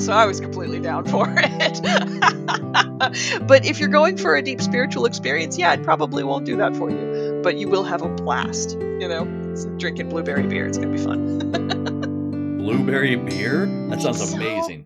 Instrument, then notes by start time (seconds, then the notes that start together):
steel-string acoustic guitar
Already playing: G2 D3 B3 D4 G4
0.26 D3
0.66 B3
1.05 C3 E3 G3 E4
1.44 E3
1.84 G3
2.22 D3
2.62 C3
3.01 B2
3.40 A2
3.81 G3
4.20 G4
4.58 E3 G3
5.38 C4
5.75 D3
6.14 D4
6.53 F#4
6.89 A3 D4
7.66 F#4
8.03 F2
8.43 A3
8.81 G4
9.19 F3 A3
9.98 C4
10.36 G2 D3 B3 D4 G4
10.75 B3
11.14 F4
11.53 D3 B3
12.33 D4
12.72 C3 G3 D4 E4
13.11 B3
13.30 D4
13.52 G3
13.89 E3
14.28 E4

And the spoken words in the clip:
so I was completely down for it. but if you're going for a deep spiritual experience, yeah, it probably won't do that for you. But you will have a blast. You know, drinking blueberry beer. It's going to be fun. Blueberry beer? That sounds It's so amazing.